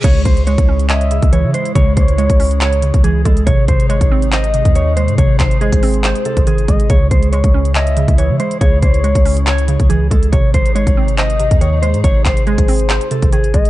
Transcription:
0.04 C#2 C#3 G#3 E4 G#4 C#5, kick, closed hi-hat, crash
0.25 C#2 C5, kick, closed hi-hat
0.37 closed hi-hat
0.47 G#3 C#5, closed hi-hat
0.58 C#2, kick, closed hi-hat
0.69 C#4
0.80 closed hi-hat
0.90 C#5 D#5 E5, clap, closed hi-hat
1.01 closed hi-hat
1.11 C#3, closed hi-hat
1.22 C#2, kick, closed hi-hat
1.33 E3 C#5, closed hi-hat
1.44 C#3
1.54 G#3 C5, closed hi-hat
1.65 closed hi-hat
1.75 C#2 C#3 C#5, kick, closed hi-hat
1.96 C#2 C5 C#5, kick, closed hi-hat
2.08 closed hi-hat
2.18 G#3 C#5, closed hi-hat
2.30 C#2, kick, closed hi-hat
2.40 C#4, open hi-hat
2.51 closed hi-hat
2.61 C#5, clap, closed hi-hat
2.73 closed hi-hat
2.82 C#3, closed hi-hat
2.94 C#2, kick, closed hi-hat
3.04 E3 G#4, closed hi-hat
3.25 C#2 G#3 A4, kick, closed hi-hat
3.37 closed hi-hat
3.47 G#1 C3 G#3 D#4 C#5, kick, closed hi-hat
3.68 G#1 C5, kick, closed hi-hat
3.80 closed hi-hat
3.89 G#3 C#5, closed hi-hat
4.01 G#1, kick, closed hi-hat
4.11 C4
4.22 closed hi-hat
4.32 C5 D#5, clap, closed hi-hat
4.44 closed hi-hat
4.54 C3, closed hi-hat
4.65 D#2, kick, closed hi-hat
4.75 D#3 C#5, closed hi-hat
4.96 G#3 C5, closed hi-hat
5.08 G#2, closed hi-hat
5.18 G#1 C3 C#5, kick, closed hi-hat
5.40 G#1 C5, kick, clap, closed hi-hat
5.51 closed hi-hat
5.61 G#3 G#4, closed hi-hat
5.72 G#1, kick, closed hi-hat
5.83 C4, open hi-hat
5.94 closed hi-hat
6.04 C5, clap, closed hi-hat
6.15 closed hi-hat
6.25 C3 A4, closed hi-hat
6.37 G#1, kick, closed hi-hat
6.47 D#3 G#4, closed hi-hat
6.58 closed hi-hat
6.68 G#1 G#3 D#5, kick, closed hi-hat
6.80 closed hi-hat
6.90 C#2 C#3 E4 C#5, kick, closed hi-hat
7.11 C#2 C5, kick, closed hi-hat
7.23 closed hi-hat
7.32 G#3 C#5, closed hi-hat
7.44 C#2, kick, closed hi-hat
7.54 C#4
7.65 closed hi-hat
7.75 C#5 D#5 E5, clap, closed hi-hat
7.87 closed hi-hat
7.97 C#3, closed hi-hat
8.08 C#2, kick, closed hi-hat
8.18 E3 C#5, closed hi-hat
8.30 C#3
8.40 G#3 C5, closed hi-hat
8.51 closed hi-hat
8.61 C#2 C#3 C#5, kick, closed hi-hat
8.82 C#2 C5 C#5, kick, closed hi-hat
8.94 closed hi-hat
9.04 G#3 C#5, closed hi-hat
9.15 C#2, kick, closed hi-hat
9.25 C#4, open hi-hat
9.37 closed hi-hat
9.47 C#5, clap, closed hi-hat
9.58 closed hi-hat
9.68 C#3, closed hi-hat
9.80 C#2, kick, closed hi-hat
9.89 E3 G#4, closed hi-hat
10.11 C#2 G#3 A4, kick, closed hi-hat
10.23 closed hi-hat
10.32 G#1 C3 D#4 G#4 C#5, kick, closed hi-hat
10.54 G#1 C5, kick, closed hi-hat
10.66 closed hi-hat
10.75 G#3 C#5, closed hi-hat
10.87 G#1, kick, closed hi-hat
10.97 C4
11.08 closed hi-hat
11.18 C5 D#5, clap, closed hi-hat
11.30 closed hi-hat
11.40 C3, closed hi-hat
11.51 D#2, kick, closed hi-hat
11.61 D#3 C#5, closed hi-hat
11.82 G#3 C5, closed hi-hat
11.94 G#2, closed hi-hat
12.04 G#1 C3 C#5, kick, closed hi-hat
12.25 G#1 C5, kick, clap, closed hi-hat
12.37 closed hi-hat
12.47 G#3 G#4, closed hi-hat
12.58 G#1, kick, closed hi-hat
12.68 C4, open hi-hat
12.80 closed hi-hat
12.90 C5, clap, closed hi-hat
13.01 closed hi-hat
13.11 C3 A4, closed hi-hat
13.22 G#1, kick, closed hi-hat
13.32 D#3 G#4, closed hi-hat
13.44 closed hi-hat
13.54 G#1 G#3 D#5, kick, closed hi-hat
13.65 closed hi-hat

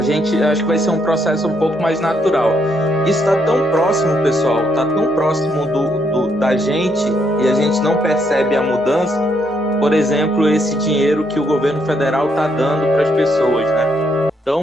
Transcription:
Already playing: G#3 A#4 B4 D#5 F#5
0.63 D#3
1.11 G4 C#5
1.71 E5
5.58 G#3
5.91 A#4
6.23 B4
6.78 F#5
10.50 D#3
10.76 G4
11.22 C#5
11.32 E5

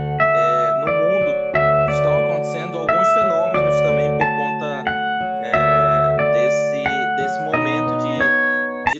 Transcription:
Already playing: D2 A3 F#4 F#5
0.20 E5, muted steel-string acoustic guitar stroke
0.87 D5, muted steel-string acoustic guitar stroke
1.21 F#3
1.53 D2 F#4 E5
1.87 A3 D5
2.20 muted steel-string acoustic guitar stroke
2.87 E5, muted steel-string acoustic guitar stroke
3.21 F#3
3.54 D2 F#4 D5
3.89 A3
4.20 A5, muted steel-string acoustic guitar stroke
4.87 F#5, muted steel-string acoustic guitar stroke
5.21 F#3
5.54 D2 F#4 E5
5.88 A3
6.19 D5, muted steel-string acoustic guitar stroke
6.86 F#5, muted steel-string acoustic guitar stroke
7.20 F#3
7.53 B2 D#4 D#5
7.87 B3
8.19 C#5, muted steel-string acoustic guitar stroke
8.85 B5, muted steel-string acoustic guitar stroke

